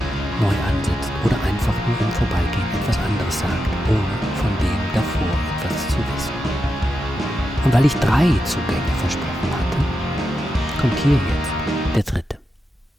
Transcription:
Already playing: distorted electric guitar C#3 G#3 C#4
0.12 picked electric bass C#2, distorted electric guitar C#3 G#3 C#4, crash
0.30 picked electric bass A#1, distorted electric guitar C#3 G#3 C#4
0.50 picked electric bass C#2, distorted electric guitar C#3 G#3 C#4, snare, crash
0.68 distorted electric guitar C#3 G#3 C#4, picked electric bass C#3, kick
0.87 picked electric bass C#2, distorted electric guitar C#3 G#3 C#4, kick, crash
1.05 picked electric bass C#2, distorted electric guitar C#3 G#3 C#4
1.24 picked electric bass G#1, distorted electric guitar C#3 G#3 C#4, snare, crash
1.43 distorted electric guitar C#3 G#3 C#4, kick
1.61 picked electric bass A#1, distorted electric guitar A#2 F3 A#3, kick, crash
1.81 distorted electric guitar A#2 F3 A#3
1.99 picked electric bass A#1, distorted electric guitar A#2 F3 A#3, snare, crash
2.17 picked electric bass A#1, distorted electric guitar A#2 F3 A#3, kick
2.36 picked electric bass A#1, distorted electric guitar A#2 F3 A#3, kick, crash
2.55 picked electric bass A#1, distorted electric guitar A#2 F3 A#3
2.72 picked electric bass F1, distorted electric guitar A#2 F3 A#3, snare, crash
2.91 picked electric bass F1, distorted electric guitar F2 C3 F3, kick, crash
3.09 picked electric bass F1, distorted electric guitar F2 C3 F3, crash
3.28 picked electric bass D#2, distorted electric guitar F2 C3 F3
3.47 picked electric bass F1, distorted electric guitar F2 C3 F3, snare, crash
3.66 distorted electric guitar F2 C3 F3, picked electric bass F2, kick
3.85 picked electric bass F1, distorted electric guitar F2 C3 F3, kick, crash
4.03 picked electric bass F1, distorted electric guitar F2 C3 F3
4.22 picked electric bass D2, distorted electric guitar F2 C3 F3, snare, crash
4.41 distorted electric guitar F2 C3 F3, kick
4.58 picked electric bass D#2, distorted electric guitar D#3 A#3 D#4, kick, crash
4.77 distorted electric guitar D#3 A#3 D#4
4.96 picked electric bass D#2, distorted electric guitar D#3 A#3 D#4, snare, crash
5.14 picked electric bass D#2, distorted electric guitar D#3 A#3 D#4, kick
5.33 picked electric bass D#2, distorted electric guitar D#3 A#3 D#4, kick, crash
5.50 picked electric bass D#2, distorted electric guitar D#3 A#3 D#4
5.70 picked electric bass D#2, distorted electric guitar D#3 A#3 D#4, snare, crash
5.89 picked electric bass C#2, distorted electric guitar C#3 G#3 C#4, kick
6.07 picked electric bass C#2, distorted electric guitar C#3 G#3 C#4, crash
6.24 picked electric bass A#1, distorted electric guitar C#3 G#3 C#4
6.43 picked electric bass C#2, distorted electric guitar C#3 G#3 C#4, snare, crash
6.63 picked electric bass C#3, distorted electric guitar C#3 G#3 C#4, kick
6.82 picked electric bass C#2, distorted electric guitar C#3 G#3 C#4, kick, crash
6.99 picked electric bass C#2, distorted electric guitar C#3 G#3 C#4
7.17 picked electric bass A1, distorted electric guitar C#3 G#3 C#4, snare, crash
7.39 distorted electric guitar C#3 G#3 C#4, kick
7.56 picked electric bass A#1, distorted electric guitar A#2 F3 A#3, kick, crash
7.76 distorted electric guitar A#2 F3 A#3
7.91 picked electric bass A#1, distorted electric guitar A#2 F3, snare, crash
7.96 distorted electric guitar A#3
8.13 picked electric bass A#1, distorted electric guitar A#2 F3 A#3, kick
8.31 picked electric bass A#1, distorted electric guitar A#2 F3 A#3, kick, crash
8.47 picked electric bass A#1, distorted electric guitar A#2 F3 A#3
8.66 picked electric bass F1, distorted electric guitar A#2 F3 A#3, snare, crash
8.87 picked electric bass F1, distorted electric guitar F2 C3 F3, kick, crash
9.04 picked electric bass F1, distorted electric guitar F2 C3 F3, crash
9.22 picked electric bass D#2, distorted electric guitar F2 C3 F3
9.39 picked electric bass F1, distorted electric guitar F2 C3 F3, snare, crash
9.60 distorted electric guitar F2 C3 F3, picked electric bass F2, kick
9.79 picked electric bass F1, distorted electric guitar F2 C3 F3, kick, crash
9.97 picked electric bass F1, distorted electric guitar F2 C3 F3
10.15 picked electric bass D2, distorted electric guitar F2 C3 F3, snare, crash
10.35 distorted electric guitar F2 C3 F3, snare
10.53 picked electric bass D#2, distorted electric guitar D#3 A#3 D#4, kick, crash
10.72 picked electric bass D#2, distorted electric guitar D#3 A#3 D#4
10.90 picked electric bass D#2, distorted electric guitar D#3 A#3 D#4, snare, crash
11.10 picked electric bass C#3, distorted electric guitar D#3 A#3 D#4, kick
11.28 picked electric bass D#2, distorted electric guitar D#3 A#3 D#4, kick, crash
11.47 picked electric bass D#2, distorted electric guitar D#3 A#3 D#4
11.66 picked electric bass D#2, distorted electric guitar D#3 A#3 D#4, snare, crash
11.85 picked electric bass D#2, distorted electric guitar D#3 A#3 D#4, kick

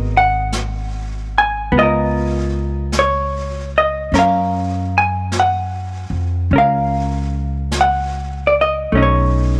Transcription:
Already playing: upright bass G#1, hollow-body jazz guitar G#3 B3 F#4 A#4 D#5
0.17 hollow-body jazz guitar F#5
0.52 brush sweep, snare, hi-hat pedal
1.38 hollow-body jazz guitar G#5
1.72 upright bass C#2, hollow-body jazz guitar B3, brush sweep
1.78 hollow-body jazz guitar F4 D#5
1.83 hollow-body jazz guitar A#4
2.92 brush sweep, snare, hi-hat pedal
2.99 hollow-body jazz guitar C#5
3.78 hollow-body jazz guitar D#5
4.12 upright bass F#2, hollow-body jazz guitar C#4 A#4, brush sweep, snare
4.19 hollow-body jazz guitar F5
4.98 hollow-body jazz guitar G#5
5.32 brush sweep, snare, hi-hat pedal
5.40 hollow-body jazz guitar F#5
6.10 upright bass F2
6.51 upright bass C#2, hollow-body jazz guitar C#4, brush sweep
6.56 hollow-body jazz guitar A#4 F5
7.71 brush sweep, snare, hi-hat pedal
7.81 hollow-body jazz guitar F#5
8.47 hollow-body jazz guitar D5
8.61 hollow-body jazz guitar D#5
8.92 upright bass B1, hollow-body jazz guitar A3 C#4, brush sweep
8.97 hollow-body jazz guitar D#4
9.02 hollow-body jazz guitar C#5

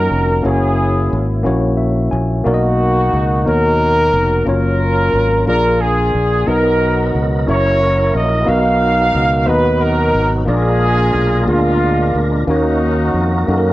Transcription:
Already playing: tine electric piano D#3 A#3 C#4 D#4 F4 F#4 C#5 D#5, horn section C#4 F#4 A#4
0.11 fingered electric bass F1
0.43 fingered electric bass F#1, tine electric piano A#3 C#4 E4 F#4 C#5, horn section G#4
0.47 horn section C#4 E4
1.13 fingered electric bass G#1
1.43 fingered electric bass A#1, tine electric piano A#3 C#4 E4 F#4 C#5
1.77 tine electric piano E5
2.11 fingered electric bass A#1, tine electric piano G#5
2.44 fingered electric bass B1, tine electric piano B2 A#3 D#4 F#4 A#4 D5, horn section A#3 D#4 F#4
2.54 tine electric piano D#5
3.13 fingered electric bass C#2
3.44 fingered electric bass D#2, tine electric piano B3 D#4 F#4 A#4 C#5, horn section D#4 F#4 A#4
4.13 fingered electric bass F1
4.45 fingered electric bass F#1, tine electric piano F#3 A#3 C#4 F4 C#5, horn section F4 A#4
4.50 horn section C#4
5.13 fingered electric bass G#1
5.46 fingered electric bass A#1, tine electric piano A#2 A#3 D4 F4 G#4 D5, horn section D4 F4 A#4
5.81 horn section D4 F4 G#4
6.15 fingered electric bass A#1
6.46 fingered electric bass B1, tine electric piano B2 B3 D#4 F#4 A#4 D#5, tonewheel organ F#3 B3 D#4 A#4, horn section D#4 F#4 A#4
7.15 fingered electric bass C#2
7.46 fingered electric bass F#1, tonewheel organ F#3 A#3 C#4 E4 G#4, tine electric piano C#4 E4 F#4 A#4 E5, horn section E4 A#4 C#5
7.53 tonewheel organ A#4
8.15 fingered electric bass A#1, horn section D#5
8.46 fingered electric bass B1, tine electric piano B2 B3 D#4 F#4 A#4 D#5, tonewheel organ F#3 B3 D#4 F#4, horn section F5
8.50 horn section A#4
9.15 fingered electric bass C#2
9.47 fingered electric bass D#2, tine electric piano B3 D#4 F#4 D#5 A#5, horn section B4
9.81 horn section D#4 F#4 A#4
10.15 fingered electric bass G#1
10.45 fingered electric bass A#1, tine electric piano A#2 A#3 D4 F4 G#4 D5, tonewheel organ G#3 A#3 D4 F4 A#4, horn section G#4
10.50 horn section D4 F4
11.15 fingered electric bass B1
11.46 fingered electric bass D2, tine electric piano A#3 B3 F4 G#4 A#4, horn section F4
11.51 horn section G#3 D4, tine electric piano D4
12.15 fingered electric bass D2
12.47 fingered electric bass D#2, tine electric piano D#3 A#3 C#4 D#4 F#4 C#5, tonewheel organ A#3 C#4 D#4 F#4 A#4, horn section A#3 D#4 F#4
13.14 fingered electric bass F2
13.47 fingered electric bass F#2, tine electric piano A#3 C#4 D#4 F#4 A4
13.57 tine electric piano A#4

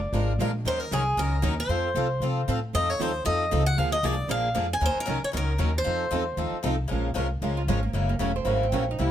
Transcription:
Already playing: upright bass F#1, steel-string acoustic guitar D5
0.13 upright bass G#1, steel-string acoustic guitar F3 G#3 D4 F4 A#4
0.39 upright bass A#1, steel-string acoustic guitar F3 G#3 D4 F4 A#4
0.65 upright bass D#2, steel-string acoustic guitar D#3 F#3 C#4 D#4 A#4 C5
0.80 steel-string acoustic guitar A#4
0.91 upright bass C2, steel-string acoustic guitar D#3 F#3 C#4 D#4 G#4 A#4
1.17 upright bass C#2, steel-string acoustic guitar D#3 F#3 C#4 D#4 A#4
1.42 upright bass D#2, steel-string acoustic guitar D#3 F#3 C#4 D#4 A#4
1.60 steel-string acoustic guitar C5
1.69 upright bass F2, steel-string acoustic guitar F3 C4 F4 A4
1.95 upright bass C2, steel-string acoustic guitar F3 C4 F4 A4
2.20 upright bass C3, steel-string acoustic guitar F3 C4 F4 A4
2.48 upright bass A2, steel-string acoustic guitar F3 C4 F4 A4
2.74 upright bass F2, steel-string acoustic guitar F3 C4 D#4 A4 D#5
2.90 steel-string acoustic guitar C#5
3.00 upright bass D#2, steel-string acoustic guitar F3 C4 D#4 A4 C5
3.25 upright bass F2, steel-string acoustic guitar F3 C4 D#4 A4 D#5
3.51 upright bass C#2, steel-string acoustic guitar F3 C4 D#4 A4
3.66 steel-string acoustic guitar F#5
3.78 upright bass D2, steel-string acoustic guitar F3 A#3 D4 G#4 F5
3.92 steel-string acoustic guitar D#5
4.03 upright bass C2, steel-string acoustic guitar F3 A#3 D4 G#4 D5
4.29 upright bass A#1, steel-string acoustic guitar F3 A#3 D4 G#4 F5
4.55 upright bass F2, steel-string acoustic guitar F3 A#3 D4 G#4
4.73 steel-string acoustic guitar G#5
4.81 upright bass D#2, steel-string acoustic guitar D#3 F#3 C#4 D#4 A#4
4.86 steel-string acoustic guitar C5
4.95 muted upright bass stroke
5.00 steel-string acoustic guitar A#4
5.05 upright bass C2, steel-string acoustic guitar D#3 F#3 C#4 D#4 A#4
5.23 steel-string acoustic guitar C#5, muted upright bass stroke
5.32 upright bass C#2, steel-string acoustic guitar D#3 F#3 C#4 D#4 A#4
5.37 steel-string acoustic guitar A#4
5.58 upright bass D#2, steel-string acoustic guitar D#3 F#3 C#4 D#4 A#4
5.78 steel-string acoustic guitar C5
5.84 upright bass F2, steel-string acoustic guitar F3 C4 D#4 A4
6.11 upright bass E2, steel-string acoustic guitar F3 C4 D#4 A4
6.37 upright bass D#2, steel-string acoustic guitar F3 C4 D#4 A4
6.52 muted upright bass stroke
6.63 upright bass C2, steel-string acoustic guitar F3 C4 D#4 A4
6.88 upright bass A#1, steel-string acoustic guitar F3 G#3 C#4 F4 A#4
7.14 upright bass C2, steel-string acoustic guitar F3 G#3 C#4 F4 A#4
7.42 upright bass C#2, steel-string acoustic guitar F3 G#3 C#4 F4 A#4
7.57 oud F4
7.67 upright bass G#1, steel-string acoustic guitar F3 G#3 C#4 F4 A#4, oud C#4
7.83 oud A#3
7.93 upright bass F#1, steel-string acoustic guitar C#3 E3 F#3 A#3 C#4 E4 F#4 A#4, oud G#3
8.09 oud A#3
8.19 upright bass E1, steel-string acoustic guitar C#3 E3 F#3 A#3 C#4 E4 F#4 A#4, oud A3
8.36 oud C4
8.45 upright bass G#1, steel-string acoustic guitar C#3 E3 F#3 A#3 C#4 E4 F#4 A#4, oud A#3
8.63 oud C4
8.72 upright bass A#1, steel-string acoustic guitar C#3 E3 F#3 A#3 C#4 E4 F#4 A#4, oud C#4
8.91 oud D#4
8.99 upright bass C2, steel-string acoustic guitar C3 G3 A#3 E4 G4, oud E4

